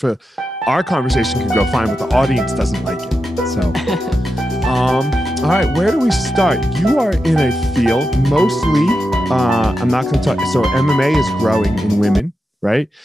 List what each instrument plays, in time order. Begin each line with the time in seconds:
0.38 steel pan G5
0.62 steel pan A5
0.89 steel pan G5
1.10 fingered electric bass E2, steel pan G5, kick, closed hi-hat
1.23 cross-stick
1.35 steel pan B3 E4 G4, closed hi-hat
1.48 steel pan F#5, closed hi-hat
1.61 kick, closed hi-hat
1.73 cross-stick
1.85 steel pan B3 E4 G4 E5, closed hi-hat
1.98 steel pan B3 E4 G4, closed hi-hat
2.11 fingered electric bass B1, steel pan G5, kick, closed hi-hat
2.23 cross-stick
2.36 steel pan B3 E4 G4 E5, closed hi-hat
2.49 steel pan B3 E4 G4, closed hi-hat
2.61 kick, closed hi-hat
2.74 cross-stick
2.86 steel pan B3 E4 G4 E5, closed hi-hat
2.99 closed hi-hat
3.11 fingered electric bass E2, kick, closed hi-hat
3.24 cross-stick
3.37 steel pan B3 E4 G4 B4, closed hi-hat
3.50 closed hi-hat
3.62 kick, closed hi-hat
3.75 cross-stick
3.86 steel pan B3 E4 G4 B4, closed hi-hat
3.99 steel pan B3 E4 F#4, closed hi-hat
4.12 fingered electric bass B1, kick, closed hi-hat
4.25 cross-stick
4.37 steel pan B3 E4 A4 G5, closed hi-hat
4.50 steel pan B3 E4 G4, closed hi-hat
4.62 steel pan A5, kick, closed hi-hat
4.75 cross-stick
4.87 steel pan B3 E4 G4 G5, closed hi-hat
5.01 closed hi-hat
5.13 fingered electric bass E2, steel pan G5, kick, closed hi-hat
5.25 cross-stick
5.37 steel pan B3 E4 G4, closed hi-hat
5.49 steel pan F#5, closed hi-hat
5.63 kick, closed hi-hat
5.75 cross-stick
5.87 steel pan B3 E4 G4 E5, closed hi-hat
6.00 steel pan B3 E4 G4, closed hi-hat
6.10 fingered electric bass B1, steel pan G5, kick, closed hi-hat
6.25 cross-stick
6.35 steel pan B3 E4 G4 G5, closed hi-hat
6.49 steel pan B3 E4 G4, closed hi-hat
6.63 kick, closed hi-hat
6.75 cross-stick
6.85 steel pan B3 E4 G4 E5, closed hi-hat
7.00 closed hi-hat
7.12 fingered electric bass E2, kick, closed hi-hat
7.25 cross-stick
7.36 steel pan B3 E4 G4 G5, closed hi-hat
7.51 closed hi-hat
7.63 kick, closed hi-hat
7.76 cross-stick
7.86 steel pan B3 E4 G4 G5, closed hi-hat
8.01 steel pan B3 E4 G4, closed hi-hat
8.13 fingered electric bass B1, kick, closed hi-hat
8.25 cross-stick
8.36 fingered electric bass B2, steel pan B3 E4 G4 B5, closed hi-hat
8.50 steel pan B3 E4 G4, closed hi-hat
8.62 fingered electric bass A2, steel pan C6, kick, closed hi-hat
8.75 cross-stick
8.87 fingered electric bass G2, steel pan B3 E4 G4 B5, closed hi-hat
9.00 closed hi-hat
9.12 fingered electric bass F#2, steel pan B5, kick, closed hi-hat, cowbell
9.26 cross-stick
9.37 steel pan B3 D4 F#4, closed hi-hat
9.49 steel pan A5, closed hi-hat
9.64 kick, closed hi-hat, cowbell
9.77 cross-stick
9.89 steel pan B3 D4 A4, closed hi-hat
10.01 steel pan B3 D4 F#4, closed hi-hat
10.14 fingered electric bass F#2, kick, closed hi-hat, cowbell
10.27 cross-stick
10.38 steel pan B3 D4 F#4 B5, closed hi-hat
10.52 steel pan B3 D4 F#4, closed hi-hat
10.63 steel pan C6, kick, closed hi-hat, cowbell
10.77 cross-stick
10.89 steel pan B3 D4 F#4 B5, closed hi-hat
11.02 closed hi-hat
11.14 fingered electric bass F#2, steel pan B5, kick, closed hi-hat, cowbell
11.27 cross-stick
11.39 steel pan B3 D4 F#4, closed hi-hat
11.52 steel pan A5, closed hi-hat
11.64 kick, closed hi-hat, cowbell
11.78 cross-stick
11.89 steel pan B3 D4 A4, closed hi-hat
12.03 steel pan B3 D4 F#4, closed hi-hat
12.15 fingered electric bass F#2, kick, closed hi-hat, cowbell